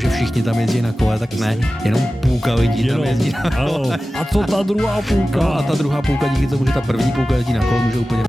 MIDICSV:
0, 0, Header, 1, 8, 480
1, 0, Start_track
1, 0, Tempo, 630915
1, 37, Time_signature, 4, 2, 24, 8
1, 6286, End_track
2, 0, Start_track
2, 0, Title_t, "Clean electric guitar"
2, 0, Program_c, 0, 27
2, 32, Note_on_c, 0, 66, 84
2, 35, Note_on_c, 0, 73, 84
2, 40, Note_on_c, 0, 77, 86
2, 191, Note_off_c, 0, 66, 0
2, 193, Note_off_c, 0, 73, 0
2, 196, Note_off_c, 0, 77, 0
2, 399, Note_on_c, 0, 77, 63
2, 401, Note_on_c, 0, 73, 54
2, 405, Note_on_c, 0, 66, 50
2, 478, Note_off_c, 0, 77, 0
2, 479, Note_off_c, 0, 73, 0
2, 481, Note_off_c, 0, 66, 0
2, 757, Note_on_c, 0, 66, 80
2, 762, Note_on_c, 0, 73, 81
2, 769, Note_on_c, 0, 78, 81
2, 867, Note_off_c, 0, 66, 0
2, 870, Note_off_c, 0, 73, 0
2, 873, Note_off_c, 0, 78, 0
2, 1230, Note_on_c, 0, 66, 76
2, 1239, Note_on_c, 0, 73, 78
2, 1242, Note_on_c, 0, 77, 82
2, 1362, Note_off_c, 0, 77, 0
2, 1364, Note_off_c, 0, 73, 0
2, 1391, Note_off_c, 0, 66, 0
2, 1472, Note_on_c, 0, 66, 81
2, 1476, Note_on_c, 0, 73, 85
2, 1483, Note_on_c, 0, 77, 104
2, 1585, Note_off_c, 0, 66, 0
2, 1587, Note_off_c, 0, 73, 0
2, 1590, Note_off_c, 0, 77, 0
2, 1847, Note_on_c, 0, 77, 67
2, 1855, Note_on_c, 0, 73, 57
2, 1856, Note_on_c, 0, 66, 51
2, 1922, Note_off_c, 0, 77, 0
2, 1926, Note_off_c, 0, 73, 0
2, 1927, Note_off_c, 0, 66, 0
2, 1958, Note_on_c, 0, 68, 76
2, 1963, Note_on_c, 0, 73, 83
2, 1965, Note_on_c, 0, 77, 101
2, 2068, Note_off_c, 0, 68, 0
2, 2070, Note_off_c, 0, 73, 0
2, 2071, Note_off_c, 0, 77, 0
2, 2325, Note_on_c, 0, 77, 50
2, 2329, Note_on_c, 0, 73, 56
2, 2335, Note_on_c, 0, 68, 50
2, 2401, Note_off_c, 0, 77, 0
2, 2403, Note_off_c, 0, 73, 0
2, 2406, Note_off_c, 0, 68, 0
2, 2668, Note_on_c, 0, 68, 81
2, 2674, Note_on_c, 0, 73, 88
2, 2676, Note_on_c, 0, 77, 75
2, 2783, Note_off_c, 0, 68, 0
2, 2786, Note_off_c, 0, 73, 0
2, 2787, Note_off_c, 0, 77, 0
2, 3152, Note_on_c, 0, 68, 86
2, 3158, Note_on_c, 0, 73, 83
2, 3158, Note_on_c, 0, 77, 91
2, 3265, Note_off_c, 0, 68, 0
2, 3268, Note_off_c, 0, 73, 0
2, 3268, Note_off_c, 0, 77, 0
2, 3639, Note_on_c, 0, 68, 78
2, 3643, Note_on_c, 0, 73, 80
2, 3647, Note_on_c, 0, 77, 93
2, 3752, Note_off_c, 0, 77, 0
2, 3758, Note_off_c, 0, 73, 0
2, 3795, Note_off_c, 0, 68, 0
2, 3872, Note_on_c, 0, 68, 85
2, 3881, Note_on_c, 0, 73, 81
2, 3882, Note_on_c, 0, 77, 82
2, 3985, Note_off_c, 0, 68, 0
2, 3989, Note_off_c, 0, 73, 0
2, 3990, Note_off_c, 0, 77, 0
2, 4246, Note_on_c, 0, 77, 61
2, 4248, Note_on_c, 0, 73, 51
2, 4253, Note_on_c, 0, 68, 45
2, 4321, Note_off_c, 0, 77, 0
2, 4323, Note_off_c, 0, 73, 0
2, 4325, Note_off_c, 0, 68, 0
2, 4598, Note_on_c, 0, 68, 79
2, 4602, Note_on_c, 0, 73, 88
2, 4610, Note_on_c, 0, 80, 87
2, 4720, Note_off_c, 0, 73, 0
2, 4723, Note_off_c, 0, 80, 0
2, 4754, Note_off_c, 0, 68, 0
2, 5073, Note_on_c, 0, 68, 80
2, 5081, Note_on_c, 0, 73, 77
2, 5085, Note_on_c, 0, 77, 89
2, 5185, Note_off_c, 0, 68, 0
2, 5189, Note_off_c, 0, 73, 0
2, 5191, Note_off_c, 0, 77, 0
2, 5309, Note_on_c, 0, 68, 81
2, 5316, Note_on_c, 0, 73, 87
2, 5316, Note_on_c, 0, 77, 89
2, 5423, Note_off_c, 0, 68, 0
2, 5427, Note_off_c, 0, 73, 0
2, 5427, Note_off_c, 0, 77, 0
2, 5678, Note_on_c, 0, 77, 64
2, 5685, Note_on_c, 0, 73, 58
2, 5690, Note_on_c, 0, 68, 47
2, 5758, Note_off_c, 0, 77, 0
2, 5761, Note_off_c, 0, 73, 0
2, 5764, Note_off_c, 0, 68, 0
2, 5794, Note_on_c, 0, 59, 75
2, 5798, Note_on_c, 0, 66, 84
2, 5799, Note_on_c, 0, 70, 89
2, 5906, Note_off_c, 0, 59, 0
2, 5908, Note_off_c, 0, 66, 0
2, 5908, Note_off_c, 0, 70, 0
2, 6161, Note_on_c, 0, 70, 56
2, 6169, Note_on_c, 0, 66, 48
2, 6173, Note_on_c, 0, 59, 44
2, 6239, Note_off_c, 0, 70, 0
2, 6243, Note_off_c, 0, 66, 0
2, 6245, Note_off_c, 0, 59, 0
2, 6286, End_track
3, 0, Start_track
3, 0, Title_t, "Trombone"
3, 0, Program_c, 1, 57
3, 4493, Note_on_c, 1, 65, 80
3, 4562, Note_off_c, 1, 65, 0
3, 4725, Note_on_c, 1, 65, 103
3, 4797, Note_off_c, 1, 65, 0
3, 5073, Note_on_c, 1, 65, 84
3, 5155, Note_off_c, 1, 65, 0
3, 5439, Note_on_c, 1, 65, 105
3, 5594, Note_off_c, 1, 65, 0
3, 5778, Note_on_c, 1, 66, 113
3, 5977, Note_off_c, 1, 66, 0
3, 6152, Note_on_c, 1, 66, 95
3, 6247, Note_off_c, 1, 66, 0
3, 6286, End_track
4, 0, Start_track
4, 0, Title_t, "Tine electric piano"
4, 0, Program_c, 2, 4
4, 36, Note_on_c, 2, 54, 102
4, 39, Note_on_c, 2, 58, 83
4, 40, Note_on_c, 2, 61, 90
4, 42, Note_on_c, 2, 65, 122
4, 207, Note_off_c, 2, 54, 0
4, 208, Note_off_c, 2, 58, 0
4, 209, Note_off_c, 2, 61, 0
4, 210, Note_off_c, 2, 65, 0
4, 277, Note_on_c, 2, 54, 78
4, 277, Note_on_c, 2, 58, 79
4, 278, Note_on_c, 2, 65, 92
4, 280, Note_on_c, 2, 61, 74
4, 775, Note_off_c, 2, 54, 0
4, 776, Note_off_c, 2, 58, 0
4, 776, Note_off_c, 2, 65, 0
4, 777, Note_off_c, 2, 61, 0
4, 1001, Note_on_c, 2, 58, 75
4, 1002, Note_on_c, 2, 54, 92
4, 1002, Note_on_c, 2, 61, 74
4, 1005, Note_on_c, 2, 65, 89
4, 1248, Note_off_c, 2, 58, 0
4, 1249, Note_off_c, 2, 54, 0
4, 1249, Note_off_c, 2, 61, 0
4, 1250, Note_off_c, 2, 65, 0
4, 1364, Note_on_c, 2, 54, 79
4, 1365, Note_on_c, 2, 58, 70
4, 1368, Note_on_c, 2, 61, 77
4, 1371, Note_on_c, 2, 65, 94
4, 1479, Note_off_c, 2, 61, 0
4, 1480, Note_off_c, 2, 65, 0
4, 1607, Note_on_c, 2, 70, 60
4, 1610, Note_on_c, 2, 65, 54
4, 1612, Note_off_c, 2, 54, 0
4, 1613, Note_off_c, 2, 58, 0
4, 1713, Note_off_c, 2, 70, 0
4, 1714, Note_off_c, 2, 65, 0
4, 1720, Note_on_c, 2, 68, 68
4, 1725, Note_on_c, 2, 63, 58
4, 1839, Note_off_c, 2, 68, 0
4, 1842, Note_off_c, 2, 63, 0
4, 1847, Note_on_c, 2, 66, 64
4, 1852, Note_on_c, 2, 61, 51
4, 1952, Note_off_c, 2, 61, 0
4, 1960, Note_on_c, 2, 56, 94
4, 1960, Note_on_c, 2, 60, 98
4, 1961, Note_on_c, 2, 61, 81
4, 1962, Note_on_c, 2, 65, 119
4, 2074, Note_off_c, 2, 66, 0
4, 2128, Note_off_c, 2, 56, 0
4, 2129, Note_off_c, 2, 60, 0
4, 2129, Note_off_c, 2, 61, 0
4, 2130, Note_off_c, 2, 65, 0
4, 2195, Note_on_c, 2, 56, 80
4, 2198, Note_on_c, 2, 60, 80
4, 2200, Note_on_c, 2, 61, 71
4, 2201, Note_on_c, 2, 65, 96
4, 2695, Note_off_c, 2, 56, 0
4, 2696, Note_off_c, 2, 60, 0
4, 2697, Note_off_c, 2, 61, 0
4, 2698, Note_off_c, 2, 65, 0
4, 2919, Note_on_c, 2, 56, 81
4, 2922, Note_on_c, 2, 61, 79
4, 2923, Note_on_c, 2, 60, 82
4, 2923, Note_on_c, 2, 68, 95
4, 3167, Note_off_c, 2, 56, 0
4, 3169, Note_off_c, 2, 60, 0
4, 3169, Note_off_c, 2, 61, 0
4, 3169, Note_off_c, 2, 68, 0
4, 3288, Note_on_c, 2, 56, 74
4, 3289, Note_on_c, 2, 60, 70
4, 3293, Note_on_c, 2, 61, 70
4, 3293, Note_on_c, 2, 68, 87
4, 3534, Note_off_c, 2, 56, 0
4, 3535, Note_off_c, 2, 60, 0
4, 3537, Note_off_c, 2, 61, 0
4, 3537, Note_off_c, 2, 68, 0
4, 3641, Note_on_c, 2, 61, 32
4, 3646, Note_on_c, 2, 65, 35
4, 3700, Note_off_c, 2, 61, 0
4, 3702, Note_off_c, 2, 65, 0
4, 3876, Note_on_c, 2, 56, 106
4, 3878, Note_on_c, 2, 60, 102
4, 3879, Note_on_c, 2, 61, 93
4, 3881, Note_on_c, 2, 65, 113
4, 4047, Note_off_c, 2, 56, 0
4, 4048, Note_off_c, 2, 60, 0
4, 4048, Note_off_c, 2, 61, 0
4, 4049, Note_off_c, 2, 65, 0
4, 4113, Note_on_c, 2, 56, 84
4, 4115, Note_on_c, 2, 60, 83
4, 4117, Note_on_c, 2, 65, 89
4, 4118, Note_on_c, 2, 61, 74
4, 4614, Note_off_c, 2, 56, 0
4, 4615, Note_off_c, 2, 60, 0
4, 4615, Note_off_c, 2, 65, 0
4, 4616, Note_off_c, 2, 61, 0
4, 4838, Note_on_c, 2, 56, 90
4, 4839, Note_on_c, 2, 60, 78
4, 4841, Note_on_c, 2, 61, 78
4, 4842, Note_on_c, 2, 65, 87
4, 5086, Note_off_c, 2, 56, 0
4, 5087, Note_off_c, 2, 60, 0
4, 5088, Note_off_c, 2, 61, 0
4, 5089, Note_off_c, 2, 65, 0
4, 5206, Note_on_c, 2, 56, 82
4, 5210, Note_on_c, 2, 60, 76
4, 5210, Note_on_c, 2, 63, 92
4, 5211, Note_on_c, 2, 61, 66
4, 5453, Note_off_c, 2, 56, 0
4, 5455, Note_off_c, 2, 60, 0
4, 5456, Note_off_c, 2, 61, 0
4, 5456, Note_off_c, 2, 63, 0
4, 5560, Note_on_c, 2, 61, 31
4, 5565, Note_on_c, 2, 68, 33
4, 5619, Note_off_c, 2, 61, 0
4, 5622, Note_off_c, 2, 68, 0
4, 5791, Note_on_c, 2, 58, 96
4, 5792, Note_on_c, 2, 59, 90
4, 5793, Note_on_c, 2, 63, 81
4, 5794, Note_on_c, 2, 66, 107
4, 6286, Note_off_c, 2, 58, 0
4, 6286, Note_off_c, 2, 59, 0
4, 6286, Note_off_c, 2, 63, 0
4, 6286, Note_off_c, 2, 66, 0
4, 6286, End_track
5, 0, Start_track
5, 0, Title_t, "Fingered electric bass"
5, 0, Program_c, 3, 33
5, 37, Note_on_c, 3, 39, 111
5, 237, Note_off_c, 3, 39, 0
5, 758, Note_on_c, 3, 42, 92
5, 864, Note_off_c, 3, 42, 0
5, 1237, Note_on_c, 3, 39, 90
5, 1343, Note_off_c, 3, 39, 0
5, 1607, Note_on_c, 3, 37, 91
5, 1700, Note_off_c, 3, 37, 0
5, 1713, Note_on_c, 3, 30, 88
5, 1848, Note_off_c, 3, 30, 0
5, 1848, Note_on_c, 3, 32, 82
5, 1940, Note_off_c, 3, 32, 0
5, 1961, Note_on_c, 3, 34, 103
5, 2160, Note_off_c, 3, 34, 0
5, 2320, Note_on_c, 3, 34, 82
5, 2416, Note_off_c, 3, 34, 0
5, 2566, Note_on_c, 3, 32, 89
5, 2765, Note_off_c, 3, 32, 0
5, 3284, Note_on_c, 3, 32, 82
5, 3378, Note_off_c, 3, 32, 0
5, 3633, Note_on_c, 3, 34, 74
5, 3762, Note_off_c, 3, 34, 0
5, 3762, Note_on_c, 3, 32, 94
5, 3857, Note_off_c, 3, 32, 0
5, 3876, Note_on_c, 3, 34, 100
5, 4077, Note_off_c, 3, 34, 0
5, 4597, Note_on_c, 3, 37, 90
5, 4703, Note_off_c, 3, 37, 0
5, 4958, Note_on_c, 3, 46, 93
5, 5054, Note_off_c, 3, 46, 0
5, 5195, Note_on_c, 3, 46, 99
5, 5293, Note_off_c, 3, 46, 0
5, 5308, Note_on_c, 3, 34, 101
5, 5418, Note_off_c, 3, 34, 0
5, 5442, Note_on_c, 3, 37, 79
5, 5537, Note_off_c, 3, 37, 0
5, 5686, Note_on_c, 3, 39, 77
5, 5780, Note_off_c, 3, 39, 0
5, 5797, Note_on_c, 3, 32, 105
5, 6103, Note_off_c, 3, 32, 0
5, 6158, Note_on_c, 3, 35, 81
5, 6254, Note_off_c, 3, 35, 0
5, 6286, End_track
6, 0, Start_track
6, 0, Title_t, "Muted clean electric guitar strokes"
6, 272, Note_on_c, 9, 29, 38
6, 348, Note_off_c, 9, 29, 0
6, 518, Note_on_c, 9, 29, 43
6, 594, Note_off_c, 9, 29, 0
6, 645, Note_on_c, 9, 29, 52
6, 721, Note_off_c, 9, 29, 0
6, 878, Note_on_c, 9, 29, 50
6, 954, Note_off_c, 9, 29, 0
6, 992, Note_on_c, 9, 29, 41
6, 1068, Note_off_c, 9, 29, 0
6, 1121, Note_on_c, 9, 29, 45
6, 1197, Note_off_c, 9, 29, 0
6, 1371, Note_on_c, 9, 29, 45
6, 1447, Note_off_c, 9, 29, 0
6, 1720, Note_on_c, 9, 29, 46
6, 1797, Note_off_c, 9, 29, 0
6, 2200, Note_on_c, 9, 29, 41
6, 2276, Note_off_c, 9, 29, 0
6, 2441, Note_on_c, 9, 29, 37
6, 2517, Note_off_c, 9, 29, 0
6, 2563, Note_on_c, 9, 29, 49
6, 2639, Note_off_c, 9, 29, 0
6, 2797, Note_on_c, 9, 29, 49
6, 2873, Note_off_c, 9, 29, 0
6, 2916, Note_on_c, 9, 29, 46
6, 2992, Note_off_c, 9, 29, 0
6, 3039, Note_on_c, 9, 29, 46
6, 3115, Note_off_c, 9, 29, 0
6, 3289, Note_on_c, 9, 29, 38
6, 3365, Note_off_c, 9, 29, 0
6, 3522, Note_on_c, 9, 29, 46
6, 3598, Note_off_c, 9, 29, 0
6, 3761, Note_on_c, 9, 29, 55
6, 3837, Note_off_c, 9, 29, 0
6, 4119, Note_on_c, 9, 29, 39
6, 4196, Note_off_c, 9, 29, 0
6, 4358, Note_on_c, 9, 29, 49
6, 4434, Note_off_c, 9, 29, 0
6, 4480, Note_on_c, 9, 29, 37
6, 4556, Note_off_c, 9, 29, 0
6, 4726, Note_on_c, 9, 29, 40
6, 4802, Note_off_c, 9, 29, 0
6, 4830, Note_on_c, 9, 29, 48
6, 4906, Note_off_c, 9, 29, 0
6, 4958, Note_on_c, 9, 29, 48
6, 5034, Note_off_c, 9, 29, 0
6, 5204, Note_on_c, 9, 29, 54
6, 5280, Note_off_c, 9, 29, 0
6, 5553, Note_on_c, 9, 29, 35
6, 5629, Note_off_c, 9, 29, 0
6, 5920, Note_on_c, 9, 29, 54
6, 5996, Note_off_c, 9, 29, 0
6, 6036, Note_on_c, 9, 29, 45
6, 6113, Note_off_c, 9, 29, 0
6, 6286, End_track
7, 0, Start_track
7, 0, Title_t, "Muted fingered electric bass strokes"
7, 400, Note_on_c, 9, 29, 39
7, 476, Note_off_c, 9, 29, 0
7, 644, Note_on_c, 9, 29, 43
7, 720, Note_off_c, 9, 29, 0
7, 1123, Note_on_c, 9, 29, 47
7, 1200, Note_off_c, 9, 29, 0
7, 2435, Note_on_c, 9, 29, 44
7, 2511, Note_off_c, 9, 29, 0
7, 3153, Note_on_c, 9, 29, 49
7, 3229, Note_off_c, 9, 29, 0
7, 4246, Note_on_c, 9, 29, 39
7, 4323, Note_off_c, 9, 29, 0
7, 4478, Note_on_c, 9, 29, 41
7, 4554, Note_off_c, 9, 29, 0
7, 6286, End_track
8, 0, Start_track
8, 0, Title_t, "Drums"
8, 33, Note_on_c, 9, 42, 84
8, 38, Note_on_c, 9, 36, 93
8, 109, Note_off_c, 9, 42, 0
8, 114, Note_off_c, 9, 36, 0
8, 165, Note_on_c, 9, 42, 37
8, 241, Note_off_c, 9, 42, 0
8, 267, Note_on_c, 9, 42, 60
8, 343, Note_off_c, 9, 42, 0
8, 403, Note_on_c, 9, 42, 53
8, 479, Note_off_c, 9, 42, 0
8, 514, Note_on_c, 9, 42, 80
8, 520, Note_on_c, 9, 38, 107
8, 590, Note_off_c, 9, 42, 0
8, 596, Note_off_c, 9, 38, 0
8, 648, Note_on_c, 9, 42, 38
8, 724, Note_off_c, 9, 42, 0
8, 754, Note_on_c, 9, 42, 78
8, 756, Note_on_c, 9, 36, 98
8, 830, Note_off_c, 9, 42, 0
8, 832, Note_off_c, 9, 36, 0
8, 885, Note_on_c, 9, 42, 46
8, 961, Note_off_c, 9, 42, 0
8, 996, Note_on_c, 9, 42, 80
8, 1072, Note_off_c, 9, 42, 0
8, 1129, Note_on_c, 9, 42, 40
8, 1137, Note_on_c, 9, 38, 36
8, 1205, Note_off_c, 9, 42, 0
8, 1213, Note_off_c, 9, 38, 0
8, 1234, Note_on_c, 9, 42, 78
8, 1238, Note_on_c, 9, 36, 88
8, 1310, Note_off_c, 9, 42, 0
8, 1314, Note_off_c, 9, 36, 0
8, 1366, Note_on_c, 9, 42, 51
8, 1442, Note_off_c, 9, 42, 0
8, 1478, Note_on_c, 9, 42, 74
8, 1486, Note_on_c, 9, 38, 102
8, 1554, Note_off_c, 9, 42, 0
8, 1562, Note_off_c, 9, 38, 0
8, 1715, Note_on_c, 9, 36, 86
8, 1719, Note_on_c, 9, 46, 75
8, 1791, Note_off_c, 9, 36, 0
8, 1795, Note_off_c, 9, 46, 0
8, 1847, Note_on_c, 9, 42, 55
8, 1923, Note_off_c, 9, 42, 0
8, 1955, Note_on_c, 9, 42, 83
8, 1959, Note_on_c, 9, 36, 92
8, 2031, Note_off_c, 9, 42, 0
8, 2035, Note_off_c, 9, 36, 0
8, 2096, Note_on_c, 9, 38, 44
8, 2173, Note_off_c, 9, 38, 0
8, 2196, Note_on_c, 9, 42, 60
8, 2272, Note_off_c, 9, 42, 0
8, 2327, Note_on_c, 9, 42, 53
8, 2403, Note_off_c, 9, 42, 0
8, 2431, Note_on_c, 9, 42, 72
8, 2437, Note_on_c, 9, 38, 92
8, 2507, Note_off_c, 9, 42, 0
8, 2513, Note_off_c, 9, 38, 0
8, 2678, Note_on_c, 9, 36, 82
8, 2678, Note_on_c, 9, 42, 73
8, 2754, Note_off_c, 9, 36, 0
8, 2754, Note_off_c, 9, 42, 0
8, 2812, Note_on_c, 9, 42, 47
8, 2888, Note_off_c, 9, 42, 0
8, 2922, Note_on_c, 9, 42, 78
8, 2998, Note_off_c, 9, 42, 0
8, 3048, Note_on_c, 9, 42, 35
8, 3056, Note_on_c, 9, 38, 40
8, 3125, Note_off_c, 9, 42, 0
8, 3132, Note_off_c, 9, 38, 0
8, 3160, Note_on_c, 9, 42, 73
8, 3236, Note_off_c, 9, 42, 0
8, 3285, Note_on_c, 9, 36, 91
8, 3287, Note_on_c, 9, 42, 49
8, 3361, Note_off_c, 9, 36, 0
8, 3363, Note_off_c, 9, 42, 0
8, 3404, Note_on_c, 9, 42, 79
8, 3412, Note_on_c, 9, 38, 107
8, 3480, Note_off_c, 9, 42, 0
8, 3489, Note_off_c, 9, 38, 0
8, 3640, Note_on_c, 9, 46, 78
8, 3716, Note_off_c, 9, 46, 0
8, 3772, Note_on_c, 9, 42, 53
8, 3848, Note_off_c, 9, 42, 0
8, 3878, Note_on_c, 9, 42, 90
8, 3879, Note_on_c, 9, 36, 94
8, 3954, Note_off_c, 9, 42, 0
8, 3955, Note_off_c, 9, 36, 0
8, 4009, Note_on_c, 9, 42, 38
8, 4085, Note_off_c, 9, 42, 0
8, 4113, Note_on_c, 9, 42, 61
8, 4115, Note_on_c, 9, 36, 79
8, 4189, Note_off_c, 9, 42, 0
8, 4191, Note_off_c, 9, 36, 0
8, 4250, Note_on_c, 9, 42, 50
8, 4326, Note_off_c, 9, 42, 0
8, 4357, Note_on_c, 9, 42, 80
8, 4363, Note_on_c, 9, 38, 99
8, 4433, Note_off_c, 9, 42, 0
8, 4439, Note_off_c, 9, 38, 0
8, 4597, Note_on_c, 9, 36, 82
8, 4599, Note_on_c, 9, 42, 73
8, 4673, Note_off_c, 9, 36, 0
8, 4675, Note_off_c, 9, 42, 0
8, 4724, Note_on_c, 9, 42, 52
8, 4800, Note_off_c, 9, 42, 0
8, 4831, Note_on_c, 9, 42, 87
8, 4839, Note_on_c, 9, 36, 91
8, 4907, Note_off_c, 9, 42, 0
8, 4915, Note_off_c, 9, 36, 0
8, 4963, Note_on_c, 9, 42, 39
8, 4971, Note_on_c, 9, 38, 38
8, 5039, Note_off_c, 9, 42, 0
8, 5047, Note_off_c, 9, 38, 0
8, 5073, Note_on_c, 9, 42, 78
8, 5076, Note_on_c, 9, 36, 82
8, 5149, Note_off_c, 9, 42, 0
8, 5152, Note_off_c, 9, 36, 0
8, 5200, Note_on_c, 9, 42, 48
8, 5276, Note_off_c, 9, 42, 0
8, 5318, Note_on_c, 9, 42, 77
8, 5326, Note_on_c, 9, 38, 102
8, 5394, Note_off_c, 9, 42, 0
8, 5403, Note_off_c, 9, 38, 0
8, 5551, Note_on_c, 9, 36, 91
8, 5555, Note_on_c, 9, 46, 77
8, 5627, Note_off_c, 9, 36, 0
8, 5631, Note_off_c, 9, 46, 0
8, 5679, Note_on_c, 9, 42, 51
8, 5755, Note_off_c, 9, 42, 0
8, 5792, Note_on_c, 9, 49, 75
8, 5795, Note_on_c, 9, 36, 92
8, 5868, Note_off_c, 9, 49, 0
8, 5871, Note_off_c, 9, 36, 0
8, 5924, Note_on_c, 9, 42, 35
8, 6000, Note_off_c, 9, 42, 0
8, 6034, Note_on_c, 9, 42, 61
8, 6110, Note_off_c, 9, 42, 0
8, 6164, Note_on_c, 9, 42, 46
8, 6240, Note_off_c, 9, 42, 0
8, 6286, End_track
0, 0, End_of_file